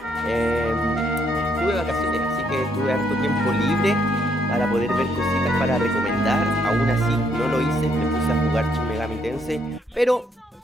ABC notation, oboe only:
X:1
M:4/4
L:1/8
Q:1/4=99
K:Ebm
V:1 name="Oboe"
B2 e f e f e2 | d c2 B A3 c | e d c B ^G3 F | F z E4 z2 |]